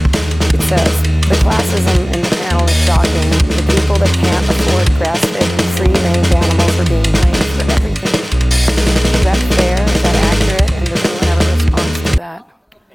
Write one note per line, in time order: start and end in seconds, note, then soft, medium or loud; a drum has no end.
0.00 1.03 D#2 loud
0.05 kick loud
0.13 snare loud
0.13 ride loud
0.22 snare soft
0.31 ride medium
0.40 snare soft
0.50 kick loud
0.50 ride medium
0.59 snare medium
0.68 ride medium
0.76 snare soft
0.86 snare loud
0.86 ride medium
1.04 1.58 D#2 loud
1.04 ride medium
1.23 ride medium
1.32 snare medium
1.41 kick loud
1.41 ride medium
1.50 snare soft
1.59 1.94 F2 medium
1.59 snare loud
1.59 ride medium
1.69 snare soft
1.77 ride medium
1.86 snare soft
1.95 2.12 C2 loud
1.95 kick loud
1.95 ride medium
2.13 ride medium
2.23 snare soft
2.32 snare loud
2.32 ride loud
2.41 snare soft
2.50 3.40 D#2 medium
2.50 ride medium
2.59 ride soft
2.67 open hi-hat medium
2.87 ride medium
2.96 kick loud
3.04 snare loud
3.04 ride loud
3.14 snare soft
3.22 ride medium
3.31 snare soft
3.40 3.97 D2 loud
3.40 kick loud
3.40 ride medium
3.50 snare soft
3.58 ride medium
3.69 snare medium
3.77 snare loud
3.77 ride medium
3.95 4.33 F2 loud
3.95 ride medium
4.05 snare soft
4.14 ride medium
4.23 snare medium
4.32 4.69 C2 medium
4.32 snare loud
4.32 ride medium
4.41 snare soft
4.50 snare loud
4.50 ride medium
4.59 snare loud
4.59 ride medium
4.68 4.84 G2 loud
4.68 snare loud
4.68 ride medium
4.78 snare soft
4.86 5.03 D2 loud
4.86 kick loud
4.86 ride medium
5.05 ride medium
5.14 snare soft
5.23 snare loud
5.23 ride medium
5.32 snare soft
5.41 6.88 F2 loud
5.41 snare loud
5.41 ride medium
5.50 ride soft
5.59 snare loud
5.59 ride medium
5.77 ride medium
5.86 kick loud
5.95 snare loud
5.95 ride medium
6.05 snare soft
6.14 ride medium
6.23 snare soft
6.32 kick loud
6.32 ride medium
6.41 snare medium
6.51 ride medium
6.59 snare medium
6.68 snare loud
6.68 ride medium
6.86 7.40 G#1 loud
6.86 ride medium
7.04 ride medium
7.14 snare medium
7.22 kick medium
7.22 ride medium
7.33 snare medium
7.41 7.76 C#2 medium
7.41 snare loud
7.41 ride medium
7.50 snare soft
7.60 ride medium
7.68 snare soft
7.77 7.93 G#1 loud
7.77 kick loud
7.77 ride loud
7.96 ride medium
8.05 snare soft
8.14 snare loud
8.14 ride medium
8.23 snare soft
8.31 9.76 B1 loud
8.31 ride medium
8.41 ride soft
8.51 open hi-hat medium
8.68 snare loud
8.68 ride medium
8.77 snare loud
8.77 ride medium
8.86 snare loud
8.86 ride medium
8.96 snare loud
8.96 ride medium
9.04 snare loud
9.04 ride medium
9.14 snare loud
9.14 ride medium
9.22 kick loud
9.22 ride loud
9.33 snare medium
9.41 ride medium
9.50 snare medium
9.58 snare loud
9.58 ride medium
9.77 10.15 B1 loud
9.77 ride medium
9.86 snare soft
9.95 snare loud
9.95 ride medium
10.04 snare loud
10.04 ride medium
10.13 10.24 F#1 loud
10.13 snare medium
10.13 ride medium
10.23 10.49 G#1 medium
10.23 snare loud
10.23 ride medium
10.32 snare loud
10.32 ride medium
10.41 snare loud
10.41 ride medium
10.50 ride medium
10.59 kick loud
10.59 ride medium
10.68 10.85 C2 loud
10.68 kick loud
10.68 ride medium
10.86 ride medium
10.95 snare soft
11.04 snare loud
11.04 ride medium
11.13 snare soft
11.22 12.18 D#2 loud
11.22 snare loud
11.22 ride medium
11.32 ride soft
11.40 snare loud
11.40 ride medium
11.60 ride medium
11.68 kick loud
11.77 snare loud
11.77 ride medium
11.86 snare soft
11.95 ride medium
12.05 snare soft
12.13 kick loud
12.13 ride medium